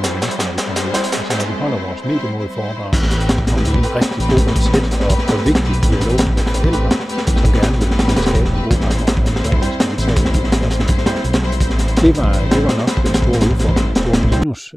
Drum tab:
CC |----------------|----------------|x---------------|----------------|
HH |x-xxx-x-x-xxx-x-|----------------|x-xxx-x-x-x-x-x-|x-x-x-x-x-x-xx-x|
SH |x-x-x-x-x-x-x-xx|----------------|----------------|----------------|
SD |o-o-o-ooo-o-oooo|----------------|-oo-o-oo----oo-o|-o-ooooo-ooo-oo-|
BD |----------------|----------------|o----o---o------|o-o-----o-------|

CC |----------------|----------------|----------------|----------------|
HH |x-xxx-x-x-x-x-x-|x-x-x-x-xxxxx---|x-xxx-x-x-x-x-x-|x-x-x-x-x-x-xx-x|
SH |----------------|----------------|----------------|----------------|
SD |-oo-o-oo----oo-o|-o-ooooooooo-o--|-oo-o-oo----oo-o|-o-ooooo-ooo-oo-|
BD |o----o---o------|o-o---------o---|o----o---o------|o-o-----o-------|

CC |----------------|----------------|
HH |x-xxx-x-x-x-x-x-|xx-xx-x-x-x-x-x-|
SH |----------------|----------------|
SD |-oo-o-----o-ooo-|oo-oo-o-o-ooo-o-|
BD |o----o-o-------o|--o--o-o-----o--|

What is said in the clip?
med mennesker, når vi kommer ud. Altså når vi holder vores mediemod foredrag, så kommer vi i en rigtig god og tæt og, og vigtig dialog med forældre, som gerne vil, vil skabe nogle gode rammer omkring børnenes digitale liv osv. Det var, det var nok den store udfordring, det store minus